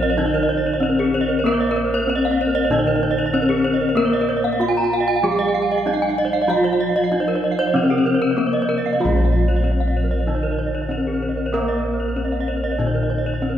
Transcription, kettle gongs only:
Already playing: A#1 F4
0.82 C4
1.45 A#4
2.09 C4
2.70 A#2
3.34 C4
3.97 A#4
4.61 C4
5.23 F3
5.87 C4
6.48 F4
7.12 C4
7.76 F3
8.38 C4
9.00 F4
9.05 A#1
9.63 C4
10.90 C4
11.54 A#4
12.16 C4
12.80 A#2
13.42 C4

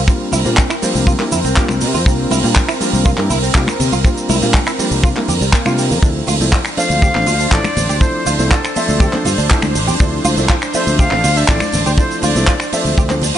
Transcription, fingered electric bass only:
0.33 C2
0.46 A#2
0.83 muted fingered electric bass stroke
0.95 C2
1.32 F2
1.45 C2
1.69 C2
1.81 C3
1.94 F2
2.06 C2
2.31 C2
2.44 A#2
2.81 muted fingered electric bass stroke
2.93 C2
3.18 G2
3.30 C2
3.55 C3
3.80 C3
3.92 C2
4.29 C2
4.42 A#2
4.79 muted fingered electric bass stroke
4.91 C2
5.28 F2
5.41 C2
5.66 C3
5.91 F2
6.03 D2
6.28 D2
6.40 C2
6.77 muted fingered electric bass stroke
6.90 D2
7.15 A1
7.27 D2
7.52 A1
7.77 A1
7.89 D2
8.26 D2
8.39 C2
8.76 muted fingered electric bass stroke
8.89 D2
9.26 G2
9.38 D2
9.63 D2
9.75 A1
9.88 F2
10.00 D2
10.25 D2
10.37 C2
10.74 muted fingered electric bass stroke
10.87 D2
11.12 A1
11.24 D2
11.49 A1
11.73 A1
11.86 D2
12.23 D2
12.36 C2
12.72 muted fingered electric bass stroke
12.85 D2
12.98 D2

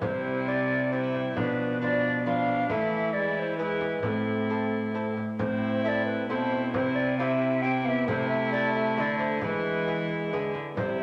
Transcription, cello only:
0.02 C3
1.37 B2
2.71 E3
4.03 A2
5.39 A2
6.29 B2
6.74 C3
8.07 C3
8.97 D3
9.42 E3
10.32 D3
10.78 C3

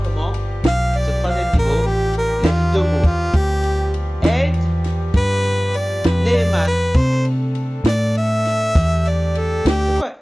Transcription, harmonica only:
0.68 F5
0.98 D5
1.28 F5
1.59 A#4
1.88 G4
2.18 A#4
2.48 F4
2.77 D4
3.07 F4
3.37 G4
5.17 B4
5.77 D5
6.08 B4
6.37 D5
6.67 B4
6.98 C5
7.88 D5
8.18 E5
9.09 D5
9.39 A4
9.69 G4

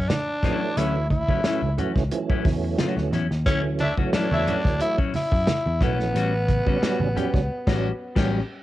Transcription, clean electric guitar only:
0.10 muted clean electric guitar stroke
0.28 muted clean electric guitar stroke
0.44 F#3 C#4 E4
0.62 muted clean electric guitar stroke
0.77 F#3 C#4 E4
1.12 muted clean electric guitar stroke
1.29 F#3 C#4 E4
1.45 F#3 C#4 E4
1.63 muted clean electric guitar stroke
1.78 F#3 C#4 F#4
1.97 muted clean electric guitar stroke
2.13 muted clean electric guitar stroke
2.30 F#3 C#4 E4
2.46 muted clean electric guitar stroke
2.64 muted clean electric guitar stroke
2.79 F#3 C#4 F#4
2.97 muted clean electric guitar stroke
3.13 F#3 C#4 E4
3.31 muted clean electric guitar stroke
3.47 F#3 C#4 E4
3.80 muted clean electric guitar stroke
3.98 F#3 C#4 F#4
4.13 F#3 C#4 E4
4.30 muted clean electric guitar stroke
4.46 F#3 C#4 F#4
4.65 muted clean electric guitar stroke
4.80 muted clean electric guitar stroke
4.98 F#3 C#4 E4
5.15 muted clean electric guitar stroke
5.32 muted clean electric guitar stroke
5.48 muted clean electric guitar stroke
5.66 muted clean electric guitar stroke
5.81 F#3 C#4 E4
6.00 muted clean electric guitar stroke
6.15 G3 C#4 F#4
6.49 muted clean electric guitar stroke
6.66 G3 C#4 F#4
6.81 G3 C#4 F#4
7.01 muted clean electric guitar stroke
7.15 G3 C#4 G4
7.35 muted clean electric guitar stroke
7.67 G3 C#4 F#4
8.16 G3 C#4 G4

